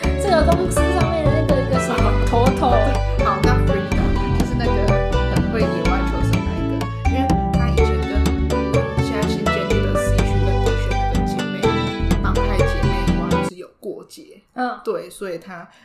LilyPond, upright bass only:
\new Staff \with { instrumentName = "Upright bass" } { \clef bass \time 4/4 \key d \major \tempo 4 = 124 d,8. d,16 r16 a,,16 d,4 a,,8 a,,8 r8 | g,,8. g,,16 r16 d,16 g,,4 d,8 g,,8 r8 | e,,8. e,,16 r16 b,,16 e,,4 b,,8 e,,8 r8 | a,,8. a,,16 r16 e,16 a,,4 e,8 b,,8 cis,8 |
d,8 r16 d,8 d,2 r8. | g,,8 r16 g,,8 g,,2 r8. | e,,8 r16 e,,8 e,,2 r8. | }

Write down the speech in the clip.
这个公司上面的那个一个什么头头。好，那 Frida 就是那个很会野外求生那一个，因为他以前跟 呃现在新监狱的 C 区跟 D 区那个姐妹 帮派姐妹花就是有过节，嗯，对，所以他